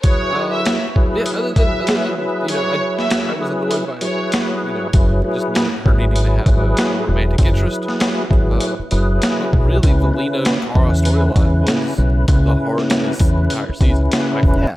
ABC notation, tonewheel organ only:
X:1
M:4/4
L:1/8
Q:"Swing 16ths" 1/4=98
K:F#dor
V:1 name="Tonewheel organ"
[F,EGB] [F,EGB] z [F,EGB]2 [F,EGB]2 [F,EGB] | [F,GB]3 [F,EGB] z [F,EGB]3 | [F,EGB] [F,EGB] z [F,EGB]2 [F,EGB]2 [F,EGB] | [F,EGB]3 [F,EGB] z [F,EGB]3 |
[C,CEB] [C,CEB] z [C,CEB]2 [C,CEB]2 [C,CEB] | [C,CEB]3 [C,CEB] z [C,CEB]3 |]